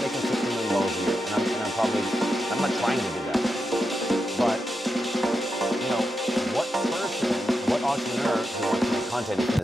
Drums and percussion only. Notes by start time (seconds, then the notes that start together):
0.13 open hi-hat
0.23 snare
0.32 snare, open hi-hat
0.42 snare
0.50 open hi-hat
0.70 open hi-hat
0.80 snare
0.88 open hi-hat
1.07 snare, open hi-hat
1.27 open hi-hat
1.37 snare
1.46 snare, open hi-hat
1.65 open hi-hat
1.83 snare, open hi-hat
1.94 snare
2.03 open hi-hat
2.13 snare
2.21 snare, open hi-hat
2.31 snare
2.40 open hi-hat
2.59 open hi-hat
2.69 snare
2.77 open hi-hat
2.87 snare
2.96 snare, open hi-hat
3.34 snare, open hi-hat
3.44 snare, open hi-hat
3.53 open hi-hat
3.72 open hi-hat
3.81 snare
3.90 open hi-hat
4.10 snare, open hi-hat
4.28 open hi-hat
4.39 snare
4.47 snare, open hi-hat
4.67 open hi-hat
4.85 snare, open hi-hat
4.95 snare
5.04 open hi-hat
5.14 snare
5.23 snare, open hi-hat
5.33 snare
5.41 open hi-hat
5.61 open hi-hat
5.71 snare
5.81 open hi-hat
5.90 snare
5.99 snare, open hi-hat
6.17 open hi-hat
6.28 snare
6.36 snare, open hi-hat
6.45 snare
6.55 open hi-hat
6.74 open hi-hat
6.84 snare
6.92 open hi-hat
7.12 open hi-hat
7.22 snare
7.30 snare, open hi-hat
7.49 snare, open hi-hat
7.68 snare, open hi-hat
7.88 open hi-hat
7.97 snare
8.06 open hi-hat
8.17 snare
8.24 snare, open hi-hat
8.35 snare
8.44 open hi-hat
8.62 open hi-hat
8.72 snare
8.81 snare, open hi-hat
8.91 snare, open hi-hat
9.01 open hi-hat
9.10 open hi-hat
9.38 snare
9.48 snare